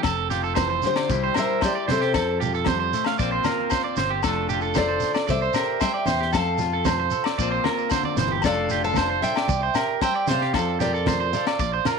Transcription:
Already playing: C4
0.03 F1 F3 A4, kick, snare, low agogo, shekere
0.30 F4 G4, snare, muted conga, shekere
0.44 A4, shekere
0.55 E3 C5, kick, snare, high conga, low agogo, shekere
0.70 C5
0.82 D3 G4, snare, shekere
0.87 C5
0.96 D5, snare, low agogo, shekere
1.09 C2 C3 G3 E4 G4, muted clean electric guitar stroke, kick, snare, muted conga, high conga, shekere
1.24 C5
1.34 G4 A#4 C5, snare, low agogo, shekere
1.38 E5
1.61 G3 G4 C5 D5, kick, snare, muted conga, low agogo, shekere
1.75 D5
1.88 C3 E4 A4 C5, snare, high conga, shekere
1.93 C5
2.00 G4, snare
2.13 F2 F3 A4, kick, snare, low agogo, shekere
2.40 F4 G4, muted conga, low conga, shekere
2.54 A4, shekere
2.65 G3 C5, kick, snare, high conga, low conga, low agogo, shekere
2.80 C5
2.93 A3, snare, shekere
3.04 F5, snare, low agogo, shekere
3.19 A#1 A#2 A#3 C4 F4 C5 D5, kick, snare, shekere
3.32 C5
3.44 F4 A#4, snare, high conga, low agogo, shekere
3.70 A#3 C5, kick, snare, muted conga, high conga, low agogo, shekere
3.84 D5
3.97 G1 C5, snare, shekere
4.10 G4
4.23 F1 F3 A3 A4, kick, snare, low agogo, shekere
4.27 D4 F4 A4
4.49 G4, muted conga, shekere
4.53 F4
4.61 A4, shekere
4.74 A4 C5 D5, kick, snare, high conga, low agogo, shekere
4.79 A3
4.89 C5
5.00 snare, shekere
5.14 D5, snare, low agogo, shekere
5.27 C2 C3 C5 D5 E5, kick, snare, muted conga, high conga, shekere
5.42 C5
5.54 G4 A#4, snare, low agogo, shekere
5.80 G3 C5 E5 G5, kick, snare, muted conga, low agogo, shekere
5.94 D5
6.06 E2 C5, snare, high conga, shekere
6.20 G4, snare
6.33 F2 F3 A4 F5 A5, kick, snare, low agogo, shekere
6.58 F4, snare, muted conga, low conga, shekere
6.73 A4
6.85 A3 C5, kick, snare, high conga, low conga, low agogo, shekere
7.00 C5
7.11 A4, shekere
7.24 D5, snare, low agogo, shekere
7.38 A#1 A#2 A#3 C4 F4 C5 D5, kick, muted conga, shekere
7.52 C5
7.64 F4 A#4, snare, high conga, low agogo
7.78 shekere
7.90 D3 C5, kick, snare, high conga, low agogo, shekere
8.03 D5, high conga
8.17 G1 E3 C5, snare, low conga, shekere
8.28 G4, low conga
8.41 F1 F3 A3 F4 A4, kick, snare, muted conga, low agogo, shekere
8.45 D4 A4 D5 F5
8.67 F4, muted conga, shekere
8.71 G4, snare
8.84 A4 F5 A5, shekere
8.94 A3 C5, kick, snare, high conga, low agogo, shekere
9.10 C5
9.22 A4 E5 G5, snare, shekere
9.36 D5, snare, low agogo
9.48 C2 C3 D5, kick, muted conga, high conga, shekere
9.63 C5
9.74 G4 A#4, snare, low agogo, shekere
10.01 G3 C5 E5 G5, kick, snare, muted conga, low agogo, shekere
10.16 D5
10.27 C3 C5 D5 F5, snare, high conga, shekere
10.42 G4, snare
10.54 F2 F3 A4, kick, snare, low agogo, shekere
10.80 F4 G4 A#4 D5, snare, muted conga, low conga, shekere
10.94 A4, shekere
11.06 A3 C5, kick, snare, high conga, low conga, low agogo, shekere
11.20 C5
11.33 A4 D5 F5, snare, shekere
11.47 D5, snare, low agogo, shekere
11.59 A#1 A#2 D5, kick, snare, muted conga, shekere
11.74 C5
11.85 F4 A#4, snare, high conga, low agogo, shekere

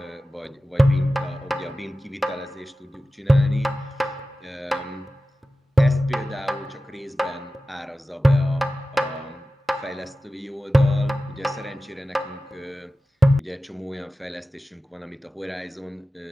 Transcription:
0.45 darbuka ka
0.80 darbuka dum
1.16 darbuka tek
1.51 darbuka tek
1.70 darbuka ka
2.22 darbuka tek
2.94 darbuka ka
3.30 darbuka dum
3.65 darbuka tek
4.00 darbuka tek
4.19 darbuka ka
4.71 darbuka tek
5.07 darbuka ka
5.43 darbuka ka
5.78 darbuka dum
6.13 darbuka tek
6.48 darbuka tek
6.65 darbuka ka
7.19 darbuka tek
7.55 darbuka ka
8.25 darbuka dum
8.61 darbuka tek
8.97 darbuka tek
9.16 darbuka ka
9.69 darbuka tek
10.04 darbuka ka
10.75 darbuka dum
11.09 darbuka tek
11.45 darbuka tek
11.63 darbuka ka
12.15 darbuka tek
12.51 darbuka ka
13.22 darbuka dum

